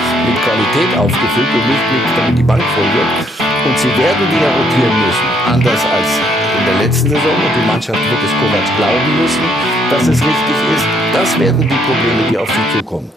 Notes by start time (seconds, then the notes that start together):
Already playing: E2 B2 E3
0.36 D3 A3 D4
0.58 B2 F#3 B3
0.93 E2 B2
1.13 D3 A3 D4
1.69 A2 E3 A3
2.04 E2 B2 E3
2.26 E2 B2
2.60 G2 D3 G3
2.81 E2 B2 E3
3.19 muted distorted electric guitar stroke
3.40 D3 A3 D4
3.97 G2 D3 G3
4.34 E2 B2 E3
4.90 D3 A3 D4
5.10 B2 F#3 B3
5.46 E2 B2
5.66 D3 A3 D4
6.22 A2 E3 A3
6.57 E2 B2 E3
6.80 E2 B2
7.15 G2 D3 G3
7.38 E2 B2 E3
7.73 muted distorted electric guitar stroke
7.94 D3 A3 D4
8.51 G2 D3 G3
8.87 E2 B2 E3
9.43 D3 A3 D4
9.63 B2 F#3 B3
10.00 E2 B2
10.21 D3 A3 D4
10.79 A2 E3 A3
11.13 E2 B2 E3
11.35 E2 B2
11.71 G2 D3 G3
11.92 E2 B2 E3
12.28 muted distorted electric guitar stroke
12.49 D3 A3 D4